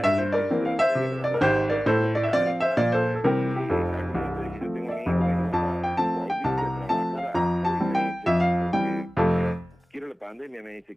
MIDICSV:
0, 0, Header, 1, 2, 480
1, 0, Start_track
1, 0, Key_signature, -1, "major"
1, 0, Tempo, 456969
1, 40, Time_signature, 4, 2, 24, 8
1, 11509, End_track
2, 0, Start_track
2, 0, Title_t, "Upright piano"
2, 0, Program_c, 0, 0
2, 34, Note_on_c, 0, 43, 80
2, 37, Note_on_c, 0, 76, 115
2, 184, Note_off_c, 0, 76, 0
2, 189, Note_on_c, 0, 72, 73
2, 332, Note_off_c, 0, 72, 0
2, 340, Note_on_c, 0, 74, 92
2, 356, Note_on_c, 0, 70, 72
2, 443, Note_off_c, 0, 43, 0
2, 531, Note_on_c, 0, 52, 66
2, 536, Note_on_c, 0, 60, 58
2, 539, Note_on_c, 0, 58, 66
2, 619, Note_off_c, 0, 74, 0
2, 654, Note_off_c, 0, 70, 0
2, 683, Note_on_c, 0, 77, 73
2, 791, Note_off_c, 0, 52, 0
2, 795, Note_off_c, 0, 60, 0
2, 797, Note_off_c, 0, 58, 0
2, 818, Note_off_c, 0, 77, 0
2, 830, Note_on_c, 0, 76, 110
2, 850, Note_on_c, 0, 72, 76
2, 998, Note_on_c, 0, 48, 71
2, 1227, Note_off_c, 0, 76, 0
2, 1276, Note_off_c, 0, 72, 0
2, 1301, Note_on_c, 0, 74, 91
2, 1388, Note_off_c, 0, 74, 0
2, 1404, Note_off_c, 0, 48, 0
2, 1408, Note_on_c, 0, 70, 75
2, 1477, Note_on_c, 0, 44, 92
2, 1481, Note_on_c, 0, 32, 95
2, 1486, Note_on_c, 0, 72, 107
2, 1488, Note_off_c, 0, 70, 0
2, 1499, Note_on_c, 0, 67, 80
2, 1728, Note_off_c, 0, 72, 0
2, 1758, Note_off_c, 0, 67, 0
2, 1781, Note_on_c, 0, 74, 94
2, 1788, Note_on_c, 0, 70, 66
2, 1859, Note_off_c, 0, 44, 0
2, 1861, Note_off_c, 0, 32, 0
2, 1934, Note_off_c, 0, 74, 0
2, 1952, Note_off_c, 0, 70, 0
2, 1953, Note_on_c, 0, 45, 93
2, 1958, Note_on_c, 0, 72, 96
2, 1974, Note_on_c, 0, 69, 71
2, 2203, Note_off_c, 0, 72, 0
2, 2235, Note_off_c, 0, 69, 0
2, 2259, Note_on_c, 0, 74, 89
2, 2346, Note_off_c, 0, 74, 0
2, 2347, Note_on_c, 0, 76, 75
2, 2360, Note_off_c, 0, 45, 0
2, 2437, Note_off_c, 0, 76, 0
2, 2448, Note_on_c, 0, 53, 49
2, 2448, Note_on_c, 0, 60, 66
2, 2449, Note_on_c, 0, 74, 122
2, 2454, Note_on_c, 0, 65, 64
2, 2584, Note_on_c, 0, 77, 73
2, 2586, Note_off_c, 0, 74, 0
2, 2707, Note_off_c, 0, 53, 0
2, 2707, Note_off_c, 0, 60, 0
2, 2712, Note_off_c, 0, 65, 0
2, 2726, Note_off_c, 0, 77, 0
2, 2736, Note_on_c, 0, 76, 98
2, 2751, Note_on_c, 0, 72, 74
2, 2890, Note_off_c, 0, 76, 0
2, 2908, Note_on_c, 0, 46, 80
2, 2910, Note_on_c, 0, 74, 105
2, 2911, Note_on_c, 0, 53, 49
2, 2913, Note_off_c, 0, 72, 0
2, 2913, Note_on_c, 0, 58, 52
2, 2919, Note_on_c, 0, 65, 53
2, 3056, Note_off_c, 0, 74, 0
2, 3070, Note_on_c, 0, 72, 89
2, 3088, Note_on_c, 0, 69, 68
2, 3175, Note_off_c, 0, 53, 0
2, 3176, Note_off_c, 0, 58, 0
2, 3180, Note_off_c, 0, 65, 0
2, 3268, Note_off_c, 0, 72, 0
2, 3290, Note_off_c, 0, 69, 0
2, 3305, Note_on_c, 0, 69, 57
2, 3317, Note_off_c, 0, 46, 0
2, 3395, Note_off_c, 0, 69, 0
2, 3401, Note_on_c, 0, 52, 54
2, 3406, Note_on_c, 0, 48, 83
2, 3406, Note_on_c, 0, 70, 81
2, 3410, Note_on_c, 0, 55, 46
2, 3420, Note_on_c, 0, 60, 42
2, 3424, Note_on_c, 0, 67, 65
2, 3661, Note_off_c, 0, 52, 0
2, 3668, Note_off_c, 0, 55, 0
2, 3671, Note_off_c, 0, 70, 0
2, 3675, Note_off_c, 0, 60, 0
2, 3705, Note_off_c, 0, 67, 0
2, 3739, Note_on_c, 0, 67, 63
2, 3753, Note_on_c, 0, 64, 47
2, 3807, Note_off_c, 0, 48, 0
2, 3863, Note_off_c, 0, 67, 0
2, 3882, Note_off_c, 0, 64, 0
2, 3882, Note_on_c, 0, 41, 72
2, 3887, Note_on_c, 0, 29, 68
2, 3890, Note_on_c, 0, 69, 69
2, 3900, Note_on_c, 0, 65, 50
2, 4261, Note_off_c, 0, 41, 0
2, 4263, Note_off_c, 0, 29, 0
2, 4350, Note_on_c, 0, 24, 63
2, 4355, Note_on_c, 0, 36, 69
2, 4733, Note_off_c, 0, 24, 0
2, 4736, Note_off_c, 0, 36, 0
2, 4843, Note_on_c, 0, 60, 39
2, 4848, Note_on_c, 0, 53, 42
2, 4848, Note_on_c, 0, 57, 40
2, 5103, Note_off_c, 0, 60, 0
2, 5107, Note_off_c, 0, 53, 0
2, 5107, Note_off_c, 0, 57, 0
2, 5132, Note_on_c, 0, 74, 59
2, 5154, Note_off_c, 0, 74, 0
2, 5159, Note_on_c, 0, 76, 52
2, 5313, Note_on_c, 0, 29, 67
2, 5318, Note_on_c, 0, 41, 69
2, 5352, Note_off_c, 0, 69, 0
2, 5414, Note_off_c, 0, 76, 0
2, 5470, Note_on_c, 0, 77, 58
2, 5573, Note_off_c, 0, 65, 0
2, 5695, Note_off_c, 0, 29, 0
2, 5698, Note_off_c, 0, 41, 0
2, 5747, Note_off_c, 0, 77, 0
2, 5803, Note_on_c, 0, 53, 68
2, 5804, Note_on_c, 0, 41, 75
2, 5813, Note_on_c, 0, 81, 75
2, 6074, Note_off_c, 0, 81, 0
2, 6129, Note_on_c, 0, 79, 71
2, 6205, Note_off_c, 0, 53, 0
2, 6206, Note_off_c, 0, 41, 0
2, 6256, Note_off_c, 0, 79, 0
2, 6275, Note_on_c, 0, 53, 46
2, 6275, Note_on_c, 0, 81, 89
2, 6279, Note_on_c, 0, 57, 41
2, 6283, Note_on_c, 0, 60, 58
2, 6538, Note_off_c, 0, 53, 0
2, 6540, Note_off_c, 0, 57, 0
2, 6543, Note_off_c, 0, 60, 0
2, 6544, Note_off_c, 0, 81, 0
2, 6614, Note_on_c, 0, 79, 76
2, 6740, Note_off_c, 0, 79, 0
2, 6766, Note_on_c, 0, 36, 65
2, 6767, Note_on_c, 0, 81, 74
2, 6772, Note_on_c, 0, 48, 62
2, 6904, Note_off_c, 0, 81, 0
2, 6908, Note_on_c, 0, 82, 78
2, 7167, Note_off_c, 0, 36, 0
2, 7171, Note_off_c, 0, 48, 0
2, 7187, Note_off_c, 0, 82, 0
2, 7237, Note_on_c, 0, 53, 42
2, 7239, Note_on_c, 0, 81, 91
2, 7242, Note_on_c, 0, 57, 44
2, 7244, Note_on_c, 0, 60, 41
2, 7483, Note_off_c, 0, 81, 0
2, 7499, Note_off_c, 0, 53, 0
2, 7503, Note_off_c, 0, 57, 0
2, 7504, Note_off_c, 0, 60, 0
2, 7534, Note_on_c, 0, 77, 68
2, 7690, Note_off_c, 0, 77, 0
2, 7713, Note_on_c, 0, 41, 70
2, 7714, Note_on_c, 0, 53, 68
2, 7720, Note_on_c, 0, 82, 90
2, 7989, Note_off_c, 0, 82, 0
2, 8032, Note_on_c, 0, 81, 87
2, 8121, Note_off_c, 0, 41, 0
2, 8121, Note_off_c, 0, 53, 0
2, 8195, Note_on_c, 0, 55, 56
2, 8196, Note_on_c, 0, 52, 50
2, 8199, Note_on_c, 0, 60, 62
2, 8292, Note_off_c, 0, 81, 0
2, 8348, Note_on_c, 0, 79, 89
2, 8459, Note_off_c, 0, 55, 0
2, 8460, Note_off_c, 0, 52, 0
2, 8462, Note_off_c, 0, 60, 0
2, 8629, Note_off_c, 0, 79, 0
2, 8677, Note_on_c, 0, 53, 69
2, 8678, Note_on_c, 0, 76, 100
2, 8680, Note_on_c, 0, 41, 75
2, 8822, Note_off_c, 0, 76, 0
2, 8824, Note_on_c, 0, 77, 90
2, 9085, Note_off_c, 0, 53, 0
2, 9086, Note_off_c, 0, 41, 0
2, 9107, Note_off_c, 0, 77, 0
2, 9170, Note_on_c, 0, 55, 60
2, 9171, Note_on_c, 0, 79, 89
2, 9172, Note_on_c, 0, 52, 59
2, 9182, Note_on_c, 0, 60, 47
2, 9413, Note_off_c, 0, 79, 0
2, 9431, Note_off_c, 0, 55, 0
2, 9432, Note_off_c, 0, 52, 0
2, 9439, Note_off_c, 0, 60, 0
2, 9628, Note_on_c, 0, 41, 87
2, 9631, Note_on_c, 0, 48, 64
2, 9634, Note_on_c, 0, 57, 72
2, 9634, Note_on_c, 0, 60, 71
2, 9639, Note_on_c, 0, 65, 75
2, 9641, Note_on_c, 0, 69, 68
2, 9647, Note_on_c, 0, 81, 56
2, 9939, Note_off_c, 0, 41, 0
2, 9940, Note_off_c, 0, 48, 0
2, 9942, Note_off_c, 0, 57, 0
2, 9942, Note_off_c, 0, 60, 0
2, 9945, Note_off_c, 0, 65, 0
2, 9945, Note_off_c, 0, 69, 0
2, 9949, Note_off_c, 0, 81, 0
2, 11509, End_track
0, 0, End_of_file